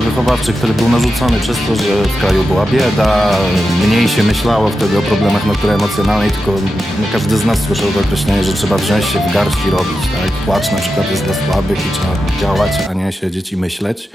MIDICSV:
0, 0, Header, 1, 6, 480
1, 0, Start_track
1, 0, Tempo, 500000
1, 281, Time_signature, 4, 2, 24, 8
1, 12352, End_track
2, 0, Start_track
2, 0, Title_t, "Lead electric guitar"
2, 0, Program_c, 0, 29
2, 4632, Note_on_c, 0, 69, 92
2, 4762, Note_off_c, 0, 69, 0
2, 4762, Note_on_c, 0, 72, 71
2, 4859, Note_off_c, 0, 72, 0
2, 4871, Note_on_c, 0, 74, 86
2, 4973, Note_off_c, 0, 74, 0
2, 5011, Note_on_c, 0, 77, 80
2, 5095, Note_on_c, 0, 81, 93
2, 5104, Note_off_c, 0, 77, 0
2, 5203, Note_on_c, 0, 84, 78
2, 5205, Note_off_c, 0, 81, 0
2, 5319, Note_off_c, 0, 84, 0
2, 5329, Note_on_c, 0, 86, 92
2, 5792, Note_off_c, 0, 86, 0
2, 8463, Note_on_c, 0, 69, 101
2, 8558, Note_on_c, 0, 72, 96
2, 8571, Note_off_c, 0, 69, 0
2, 8663, Note_off_c, 0, 72, 0
2, 8663, Note_on_c, 0, 74, 95
2, 8788, Note_on_c, 0, 77, 77
2, 8790, Note_off_c, 0, 74, 0
2, 8910, Note_on_c, 0, 81, 95
2, 8913, Note_off_c, 0, 77, 0
2, 9033, Note_off_c, 0, 81, 0
2, 9033, Note_on_c, 0, 84, 81
2, 9155, Note_off_c, 0, 84, 0
2, 9159, Note_on_c, 0, 86, 101
2, 9628, Note_off_c, 0, 86, 0
2, 10131, Note_on_c, 0, 76, 102
2, 10588, Note_on_c, 0, 74, 94
2, 10594, Note_off_c, 0, 76, 0
2, 10723, Note_off_c, 0, 74, 0
2, 10723, Note_on_c, 0, 71, 99
2, 10841, Note_off_c, 0, 71, 0
2, 10862, Note_on_c, 0, 74, 111
2, 11087, Note_off_c, 0, 74, 0
2, 12061, Note_on_c, 0, 76, 107
2, 12352, Note_off_c, 0, 76, 0
2, 12352, End_track
3, 0, Start_track
3, 0, Title_t, "Distorted electric guitar"
3, 0, Program_c, 1, 30
3, 52, Note_on_c, 1, 50, 84
3, 239, Note_off_c, 1, 50, 0
3, 288, Note_on_c, 1, 50, 114
3, 389, Note_off_c, 1, 50, 0
3, 400, Note_on_c, 1, 50, 70
3, 593, Note_off_c, 1, 50, 0
3, 640, Note_on_c, 1, 50, 67
3, 750, Note_off_c, 1, 50, 0
3, 761, Note_on_c, 1, 50, 79
3, 867, Note_off_c, 1, 50, 0
3, 879, Note_on_c, 1, 50, 72
3, 1000, Note_off_c, 1, 50, 0
3, 1006, Note_on_c, 1, 48, 106
3, 1116, Note_off_c, 1, 48, 0
3, 1138, Note_on_c, 1, 50, 90
3, 1248, Note_off_c, 1, 50, 0
3, 1252, Note_on_c, 1, 53, 118
3, 1359, Note_off_c, 1, 53, 0
3, 1376, Note_on_c, 1, 50, 77
3, 1477, Note_off_c, 1, 50, 0
3, 1489, Note_on_c, 1, 50, 109
3, 1592, Note_off_c, 1, 50, 0
3, 1603, Note_on_c, 1, 50, 71
3, 1722, Note_off_c, 1, 50, 0
3, 1731, Note_on_c, 1, 55, 99
3, 1838, Note_off_c, 1, 55, 0
3, 1859, Note_on_c, 1, 50, 79
3, 1970, Note_off_c, 1, 50, 0
3, 1970, Note_on_c, 1, 60, 127
3, 2078, Note_off_c, 1, 60, 0
3, 2092, Note_on_c, 1, 50, 112
3, 2319, Note_off_c, 1, 50, 0
3, 2330, Note_on_c, 1, 50, 76
3, 2518, Note_off_c, 1, 50, 0
3, 2581, Note_on_c, 1, 50, 66
3, 2686, Note_off_c, 1, 50, 0
3, 2689, Note_on_c, 1, 53, 127
3, 2798, Note_off_c, 1, 53, 0
3, 2817, Note_on_c, 1, 50, 71
3, 2929, Note_off_c, 1, 50, 0
3, 2942, Note_on_c, 1, 57, 110
3, 3164, Note_off_c, 1, 57, 0
3, 3173, Note_on_c, 1, 53, 117
3, 3280, Note_off_c, 1, 53, 0
3, 3290, Note_on_c, 1, 48, 103
3, 3398, Note_off_c, 1, 48, 0
3, 3412, Note_on_c, 1, 53, 105
3, 3639, Note_off_c, 1, 53, 0
3, 3649, Note_on_c, 1, 48, 95
3, 3758, Note_off_c, 1, 48, 0
3, 3784, Note_on_c, 1, 55, 92
3, 3885, Note_off_c, 1, 55, 0
3, 3900, Note_on_c, 1, 62, 125
3, 4003, Note_off_c, 1, 62, 0
3, 4009, Note_on_c, 1, 56, 115
3, 4118, Note_off_c, 1, 56, 0
3, 4131, Note_on_c, 1, 50, 119
3, 4232, Note_off_c, 1, 50, 0
3, 4244, Note_on_c, 1, 50, 71
3, 4435, Note_off_c, 1, 50, 0
3, 4493, Note_on_c, 1, 50, 68
3, 4593, Note_off_c, 1, 50, 0
3, 4605, Note_on_c, 1, 50, 87
3, 4723, Note_off_c, 1, 50, 0
3, 4735, Note_on_c, 1, 50, 74
3, 4840, Note_off_c, 1, 50, 0
3, 4844, Note_on_c, 1, 48, 109
3, 4956, Note_off_c, 1, 48, 0
3, 4964, Note_on_c, 1, 50, 81
3, 5078, Note_off_c, 1, 50, 0
3, 5082, Note_on_c, 1, 53, 107
3, 5195, Note_off_c, 1, 53, 0
3, 5208, Note_on_c, 1, 50, 69
3, 5318, Note_off_c, 1, 50, 0
3, 5329, Note_on_c, 1, 50, 102
3, 5434, Note_off_c, 1, 50, 0
3, 5446, Note_on_c, 1, 50, 73
3, 5564, Note_off_c, 1, 50, 0
3, 5564, Note_on_c, 1, 55, 95
3, 5676, Note_off_c, 1, 55, 0
3, 5691, Note_on_c, 1, 50, 71
3, 5807, Note_off_c, 1, 50, 0
3, 5810, Note_on_c, 1, 60, 104
3, 5919, Note_off_c, 1, 60, 0
3, 5924, Note_on_c, 1, 50, 116
3, 6156, Note_off_c, 1, 50, 0
3, 6171, Note_on_c, 1, 50, 64
3, 6359, Note_off_c, 1, 50, 0
3, 6408, Note_on_c, 1, 50, 67
3, 6518, Note_off_c, 1, 50, 0
3, 6521, Note_on_c, 1, 53, 119
3, 6635, Note_off_c, 1, 53, 0
3, 6644, Note_on_c, 1, 50, 66
3, 6764, Note_off_c, 1, 50, 0
3, 6767, Note_on_c, 1, 57, 91
3, 6878, Note_off_c, 1, 57, 0
3, 6880, Note_on_c, 1, 50, 88
3, 7074, Note_off_c, 1, 50, 0
3, 7124, Note_on_c, 1, 50, 75
3, 7235, Note_off_c, 1, 50, 0
3, 7247, Note_on_c, 1, 50, 75
3, 7438, Note_off_c, 1, 50, 0
3, 7477, Note_on_c, 1, 50, 93
3, 7714, Note_off_c, 1, 50, 0
3, 7724, Note_on_c, 1, 50, 77
3, 7916, Note_off_c, 1, 50, 0
3, 7961, Note_on_c, 1, 50, 118
3, 8068, Note_off_c, 1, 50, 0
3, 8079, Note_on_c, 1, 50, 82
3, 8274, Note_off_c, 1, 50, 0
3, 8325, Note_on_c, 1, 50, 69
3, 8429, Note_off_c, 1, 50, 0
3, 8440, Note_on_c, 1, 50, 82
3, 8550, Note_off_c, 1, 50, 0
3, 8561, Note_on_c, 1, 50, 72
3, 8676, Note_off_c, 1, 50, 0
3, 8679, Note_on_c, 1, 48, 104
3, 8796, Note_off_c, 1, 48, 0
3, 8807, Note_on_c, 1, 50, 89
3, 8922, Note_off_c, 1, 50, 0
3, 8926, Note_on_c, 1, 53, 112
3, 9039, Note_off_c, 1, 53, 0
3, 9045, Note_on_c, 1, 50, 77
3, 9154, Note_off_c, 1, 50, 0
3, 9166, Note_on_c, 1, 50, 104
3, 9275, Note_off_c, 1, 50, 0
3, 9287, Note_on_c, 1, 50, 65
3, 9406, Note_off_c, 1, 50, 0
3, 9407, Note_on_c, 1, 55, 106
3, 9520, Note_off_c, 1, 55, 0
3, 9522, Note_on_c, 1, 50, 80
3, 9640, Note_on_c, 1, 60, 117
3, 9644, Note_off_c, 1, 50, 0
3, 9756, Note_off_c, 1, 60, 0
3, 9766, Note_on_c, 1, 50, 111
3, 9999, Note_off_c, 1, 50, 0
3, 10008, Note_on_c, 1, 50, 64
3, 10199, Note_off_c, 1, 50, 0
3, 10260, Note_on_c, 1, 50, 71
3, 10363, Note_off_c, 1, 50, 0
3, 10367, Note_on_c, 1, 53, 111
3, 10479, Note_off_c, 1, 53, 0
3, 10492, Note_on_c, 1, 50, 68
3, 10609, Note_off_c, 1, 50, 0
3, 10609, Note_on_c, 1, 57, 108
3, 10721, Note_off_c, 1, 57, 0
3, 10727, Note_on_c, 1, 50, 87
3, 10918, Note_off_c, 1, 50, 0
3, 10972, Note_on_c, 1, 50, 76
3, 11072, Note_off_c, 1, 50, 0
3, 11083, Note_on_c, 1, 50, 81
3, 11277, Note_off_c, 1, 50, 0
3, 11323, Note_on_c, 1, 50, 95
3, 11552, Note_off_c, 1, 50, 0
3, 11564, Note_on_c, 1, 50, 81
3, 11757, Note_off_c, 1, 50, 0
3, 11799, Note_on_c, 1, 50, 113
3, 11904, Note_off_c, 1, 50, 0
3, 11916, Note_on_c, 1, 50, 73
3, 12113, Note_off_c, 1, 50, 0
3, 12159, Note_on_c, 1, 50, 77
3, 12261, Note_off_c, 1, 50, 0
3, 12273, Note_on_c, 1, 50, 85
3, 12352, Note_off_c, 1, 50, 0
3, 12352, End_track
4, 0, Start_track
4, 0, Title_t, "Distorted electric guitar"
4, 0, Program_c, 2, 30
4, 10216, Note_on_c, 2, 50, 79
4, 10330, Note_off_c, 2, 50, 0
4, 11282, Note_on_c, 2, 50, 113
4, 11523, Note_off_c, 2, 50, 0
4, 12352, End_track
5, 0, Start_track
5, 0, Title_t, "Picked electric bass"
5, 0, Program_c, 3, 34
5, 46, Note_on_c, 3, 38, 81
5, 267, Note_off_c, 3, 38, 0
5, 272, Note_on_c, 3, 38, 104
5, 388, Note_off_c, 3, 38, 0
5, 397, Note_on_c, 3, 38, 94
5, 622, Note_off_c, 3, 38, 0
5, 641, Note_on_c, 3, 38, 78
5, 753, Note_off_c, 3, 38, 0
5, 757, Note_on_c, 3, 38, 87
5, 871, Note_off_c, 3, 38, 0
5, 888, Note_on_c, 3, 38, 85
5, 990, Note_off_c, 3, 38, 0
5, 995, Note_on_c, 3, 36, 97
5, 1110, Note_off_c, 3, 36, 0
5, 1118, Note_on_c, 3, 38, 68
5, 1231, Note_off_c, 3, 38, 0
5, 1238, Note_on_c, 3, 41, 106
5, 1351, Note_off_c, 3, 41, 0
5, 1374, Note_on_c, 3, 38, 91
5, 1479, Note_off_c, 3, 38, 0
5, 1487, Note_on_c, 3, 38, 102
5, 1596, Note_off_c, 3, 38, 0
5, 1607, Note_on_c, 3, 38, 85
5, 1716, Note_off_c, 3, 38, 0
5, 1721, Note_on_c, 3, 43, 111
5, 1832, Note_off_c, 3, 43, 0
5, 1850, Note_on_c, 3, 38, 77
5, 1957, Note_off_c, 3, 38, 0
5, 1966, Note_on_c, 3, 48, 98
5, 2075, Note_off_c, 3, 48, 0
5, 2090, Note_on_c, 3, 38, 84
5, 2309, Note_off_c, 3, 38, 0
5, 2324, Note_on_c, 3, 38, 94
5, 2545, Note_off_c, 3, 38, 0
5, 2568, Note_on_c, 3, 38, 82
5, 2676, Note_off_c, 3, 38, 0
5, 2681, Note_on_c, 3, 41, 107
5, 2793, Note_off_c, 3, 41, 0
5, 2799, Note_on_c, 3, 38, 75
5, 2911, Note_off_c, 3, 38, 0
5, 2921, Note_on_c, 3, 45, 86
5, 3144, Note_off_c, 3, 45, 0
5, 3163, Note_on_c, 3, 41, 106
5, 3274, Note_off_c, 3, 41, 0
5, 3284, Note_on_c, 3, 36, 102
5, 3394, Note_off_c, 3, 36, 0
5, 3400, Note_on_c, 3, 41, 104
5, 3624, Note_off_c, 3, 41, 0
5, 3644, Note_on_c, 3, 36, 97
5, 3749, Note_off_c, 3, 36, 0
5, 3755, Note_on_c, 3, 43, 105
5, 3869, Note_off_c, 3, 43, 0
5, 3876, Note_on_c, 3, 50, 88
5, 3990, Note_off_c, 3, 50, 0
5, 4004, Note_on_c, 3, 44, 86
5, 4114, Note_off_c, 3, 44, 0
5, 4126, Note_on_c, 3, 38, 96
5, 4226, Note_off_c, 3, 38, 0
5, 4232, Note_on_c, 3, 38, 88
5, 4460, Note_off_c, 3, 38, 0
5, 4473, Note_on_c, 3, 38, 81
5, 4589, Note_off_c, 3, 38, 0
5, 4594, Note_on_c, 3, 38, 84
5, 4709, Note_off_c, 3, 38, 0
5, 4716, Note_on_c, 3, 38, 84
5, 4827, Note_off_c, 3, 38, 0
5, 4832, Note_on_c, 3, 36, 86
5, 4941, Note_off_c, 3, 36, 0
5, 4947, Note_on_c, 3, 38, 77
5, 5066, Note_off_c, 3, 38, 0
5, 5070, Note_on_c, 3, 41, 102
5, 5187, Note_off_c, 3, 41, 0
5, 5192, Note_on_c, 3, 38, 79
5, 5308, Note_off_c, 3, 38, 0
5, 5324, Note_on_c, 3, 38, 104
5, 5435, Note_off_c, 3, 38, 0
5, 5446, Note_on_c, 3, 38, 77
5, 5554, Note_off_c, 3, 38, 0
5, 5560, Note_on_c, 3, 43, 102
5, 5673, Note_off_c, 3, 43, 0
5, 5681, Note_on_c, 3, 38, 83
5, 5793, Note_off_c, 3, 38, 0
5, 5808, Note_on_c, 3, 48, 90
5, 5917, Note_off_c, 3, 48, 0
5, 5938, Note_on_c, 3, 38, 81
5, 6154, Note_off_c, 3, 38, 0
5, 6166, Note_on_c, 3, 38, 90
5, 6388, Note_off_c, 3, 38, 0
5, 6398, Note_on_c, 3, 38, 82
5, 6512, Note_off_c, 3, 38, 0
5, 6528, Note_on_c, 3, 41, 90
5, 6638, Note_off_c, 3, 41, 0
5, 6645, Note_on_c, 3, 38, 82
5, 6756, Note_off_c, 3, 38, 0
5, 6773, Note_on_c, 3, 45, 97
5, 6877, Note_off_c, 3, 45, 0
5, 6883, Note_on_c, 3, 38, 73
5, 7107, Note_off_c, 3, 38, 0
5, 7121, Note_on_c, 3, 38, 79
5, 7225, Note_off_c, 3, 38, 0
5, 7231, Note_on_c, 3, 38, 81
5, 7461, Note_off_c, 3, 38, 0
5, 7474, Note_on_c, 3, 38, 100
5, 7703, Note_off_c, 3, 38, 0
5, 7717, Note_on_c, 3, 38, 78
5, 7944, Note_off_c, 3, 38, 0
5, 7951, Note_on_c, 3, 38, 109
5, 8060, Note_off_c, 3, 38, 0
5, 8066, Note_on_c, 3, 38, 101
5, 8289, Note_off_c, 3, 38, 0
5, 8294, Note_on_c, 3, 38, 75
5, 8411, Note_off_c, 3, 38, 0
5, 8417, Note_on_c, 3, 38, 80
5, 8533, Note_off_c, 3, 38, 0
5, 8539, Note_on_c, 3, 38, 88
5, 8653, Note_off_c, 3, 38, 0
5, 8659, Note_on_c, 3, 36, 89
5, 8767, Note_off_c, 3, 36, 0
5, 8773, Note_on_c, 3, 38, 77
5, 8889, Note_off_c, 3, 38, 0
5, 8894, Note_on_c, 3, 41, 106
5, 9012, Note_off_c, 3, 41, 0
5, 9017, Note_on_c, 3, 38, 89
5, 9142, Note_off_c, 3, 38, 0
5, 9153, Note_on_c, 3, 38, 116
5, 9240, Note_off_c, 3, 38, 0
5, 9246, Note_on_c, 3, 38, 72
5, 9362, Note_off_c, 3, 38, 0
5, 9368, Note_on_c, 3, 43, 97
5, 9486, Note_off_c, 3, 43, 0
5, 9491, Note_on_c, 3, 38, 82
5, 9619, Note_off_c, 3, 38, 0
5, 9637, Note_on_c, 3, 48, 86
5, 9722, Note_off_c, 3, 48, 0
5, 9728, Note_on_c, 3, 38, 75
5, 9969, Note_off_c, 3, 38, 0
5, 9976, Note_on_c, 3, 38, 92
5, 10198, Note_off_c, 3, 38, 0
5, 10204, Note_on_c, 3, 38, 75
5, 10331, Note_off_c, 3, 38, 0
5, 10337, Note_on_c, 3, 41, 90
5, 10450, Note_off_c, 3, 41, 0
5, 10456, Note_on_c, 3, 38, 88
5, 10566, Note_off_c, 3, 38, 0
5, 10571, Note_on_c, 3, 45, 88
5, 10688, Note_off_c, 3, 45, 0
5, 10694, Note_on_c, 3, 38, 81
5, 10918, Note_off_c, 3, 38, 0
5, 10924, Note_on_c, 3, 38, 83
5, 11055, Note_off_c, 3, 38, 0
5, 11063, Note_on_c, 3, 38, 89
5, 11297, Note_off_c, 3, 38, 0
5, 11306, Note_on_c, 3, 38, 94
5, 11539, Note_off_c, 3, 38, 0
5, 11544, Note_on_c, 3, 38, 77
5, 11777, Note_off_c, 3, 38, 0
5, 11797, Note_on_c, 3, 38, 109
5, 11913, Note_off_c, 3, 38, 0
5, 11921, Note_on_c, 3, 38, 95
5, 12146, Note_off_c, 3, 38, 0
5, 12164, Note_on_c, 3, 38, 82
5, 12276, Note_off_c, 3, 38, 0
5, 12285, Note_on_c, 3, 38, 86
5, 12352, Note_off_c, 3, 38, 0
5, 12352, End_track
6, 0, Start_track
6, 0, Title_t, "Drums"
6, 266, Note_on_c, 9, 49, 59
6, 274, Note_on_c, 9, 36, 99
6, 362, Note_off_c, 9, 49, 0
6, 370, Note_off_c, 9, 36, 0
6, 519, Note_on_c, 9, 38, 34
6, 615, Note_off_c, 9, 38, 0
6, 751, Note_on_c, 9, 49, 57
6, 755, Note_on_c, 9, 38, 101
6, 847, Note_off_c, 9, 49, 0
6, 851, Note_off_c, 9, 38, 0
6, 996, Note_on_c, 9, 36, 104
6, 1092, Note_off_c, 9, 36, 0
6, 1232, Note_on_c, 9, 49, 62
6, 1236, Note_on_c, 9, 36, 117
6, 1328, Note_off_c, 9, 49, 0
6, 1332, Note_off_c, 9, 36, 0
6, 1475, Note_on_c, 9, 38, 36
6, 1571, Note_off_c, 9, 38, 0
6, 1717, Note_on_c, 9, 49, 55
6, 1721, Note_on_c, 9, 38, 105
6, 1813, Note_off_c, 9, 49, 0
6, 1817, Note_off_c, 9, 38, 0
6, 1964, Note_on_c, 9, 36, 100
6, 2060, Note_off_c, 9, 36, 0
6, 2204, Note_on_c, 9, 36, 100
6, 2204, Note_on_c, 9, 49, 55
6, 2300, Note_off_c, 9, 36, 0
6, 2300, Note_off_c, 9, 49, 0
6, 2680, Note_on_c, 9, 49, 61
6, 2684, Note_on_c, 9, 38, 95
6, 2776, Note_off_c, 9, 49, 0
6, 2780, Note_off_c, 9, 38, 0
6, 2925, Note_on_c, 9, 36, 106
6, 3021, Note_off_c, 9, 36, 0
6, 3177, Note_on_c, 9, 38, 68
6, 3273, Note_off_c, 9, 38, 0
6, 3413, Note_on_c, 9, 38, 88
6, 3509, Note_off_c, 9, 38, 0
6, 3537, Note_on_c, 9, 38, 80
6, 3633, Note_off_c, 9, 38, 0
6, 3659, Note_on_c, 9, 38, 95
6, 3755, Note_off_c, 9, 38, 0
6, 3895, Note_on_c, 9, 38, 96
6, 3991, Note_off_c, 9, 38, 0
6, 4016, Note_on_c, 9, 38, 95
6, 4112, Note_off_c, 9, 38, 0
6, 4132, Note_on_c, 9, 36, 105
6, 4140, Note_on_c, 9, 49, 62
6, 4228, Note_off_c, 9, 36, 0
6, 4236, Note_off_c, 9, 49, 0
6, 4612, Note_on_c, 9, 49, 55
6, 4615, Note_on_c, 9, 38, 103
6, 4708, Note_off_c, 9, 49, 0
6, 4711, Note_off_c, 9, 38, 0
6, 5083, Note_on_c, 9, 49, 59
6, 5179, Note_off_c, 9, 49, 0
6, 5325, Note_on_c, 9, 36, 81
6, 5331, Note_on_c, 9, 38, 32
6, 5421, Note_off_c, 9, 36, 0
6, 5427, Note_off_c, 9, 38, 0
6, 5561, Note_on_c, 9, 49, 53
6, 5565, Note_on_c, 9, 38, 104
6, 5657, Note_off_c, 9, 49, 0
6, 5661, Note_off_c, 9, 38, 0
6, 5806, Note_on_c, 9, 36, 82
6, 5902, Note_off_c, 9, 36, 0
6, 6042, Note_on_c, 9, 36, 97
6, 6043, Note_on_c, 9, 49, 54
6, 6138, Note_off_c, 9, 36, 0
6, 6139, Note_off_c, 9, 49, 0
6, 6293, Note_on_c, 9, 38, 33
6, 6389, Note_off_c, 9, 38, 0
6, 6521, Note_on_c, 9, 49, 58
6, 6525, Note_on_c, 9, 38, 113
6, 6617, Note_off_c, 9, 49, 0
6, 6621, Note_off_c, 9, 38, 0
6, 6996, Note_on_c, 9, 49, 61
6, 7092, Note_off_c, 9, 49, 0
6, 7236, Note_on_c, 9, 36, 81
6, 7243, Note_on_c, 9, 38, 35
6, 7332, Note_off_c, 9, 36, 0
6, 7339, Note_off_c, 9, 38, 0
6, 7477, Note_on_c, 9, 49, 59
6, 7481, Note_on_c, 9, 38, 113
6, 7573, Note_off_c, 9, 49, 0
6, 7577, Note_off_c, 9, 38, 0
6, 7713, Note_on_c, 9, 36, 79
6, 7809, Note_off_c, 9, 36, 0
6, 7953, Note_on_c, 9, 36, 95
6, 7954, Note_on_c, 9, 49, 64
6, 8049, Note_off_c, 9, 36, 0
6, 8050, Note_off_c, 9, 49, 0
6, 8192, Note_on_c, 9, 38, 34
6, 8288, Note_off_c, 9, 38, 0
6, 8429, Note_on_c, 9, 49, 58
6, 8433, Note_on_c, 9, 38, 109
6, 8525, Note_off_c, 9, 49, 0
6, 8529, Note_off_c, 9, 38, 0
6, 8911, Note_on_c, 9, 49, 57
6, 9007, Note_off_c, 9, 49, 0
6, 9151, Note_on_c, 9, 36, 98
6, 9247, Note_off_c, 9, 36, 0
6, 9390, Note_on_c, 9, 49, 60
6, 9394, Note_on_c, 9, 38, 126
6, 9486, Note_off_c, 9, 49, 0
6, 9490, Note_off_c, 9, 38, 0
6, 9633, Note_on_c, 9, 36, 84
6, 9729, Note_off_c, 9, 36, 0
6, 9867, Note_on_c, 9, 49, 56
6, 9871, Note_on_c, 9, 36, 112
6, 9963, Note_off_c, 9, 49, 0
6, 9967, Note_off_c, 9, 36, 0
6, 10112, Note_on_c, 9, 38, 33
6, 10208, Note_off_c, 9, 38, 0
6, 10345, Note_on_c, 9, 49, 52
6, 10348, Note_on_c, 9, 38, 111
6, 10441, Note_off_c, 9, 49, 0
6, 10444, Note_off_c, 9, 38, 0
6, 10828, Note_on_c, 9, 49, 57
6, 10924, Note_off_c, 9, 49, 0
6, 11070, Note_on_c, 9, 36, 94
6, 11070, Note_on_c, 9, 38, 38
6, 11166, Note_off_c, 9, 36, 0
6, 11166, Note_off_c, 9, 38, 0
6, 11310, Note_on_c, 9, 38, 67
6, 11406, Note_off_c, 9, 38, 0
6, 11544, Note_on_c, 9, 45, 87
6, 11640, Note_off_c, 9, 45, 0
6, 11666, Note_on_c, 9, 43, 93
6, 11762, Note_off_c, 9, 43, 0
6, 11793, Note_on_c, 9, 49, 60
6, 11795, Note_on_c, 9, 36, 106
6, 11889, Note_off_c, 9, 49, 0
6, 11891, Note_off_c, 9, 36, 0
6, 12047, Note_on_c, 9, 38, 35
6, 12143, Note_off_c, 9, 38, 0
6, 12277, Note_on_c, 9, 49, 55
6, 12281, Note_on_c, 9, 38, 97
6, 12352, Note_off_c, 9, 38, 0
6, 12352, Note_off_c, 9, 49, 0
6, 12352, End_track
0, 0, End_of_file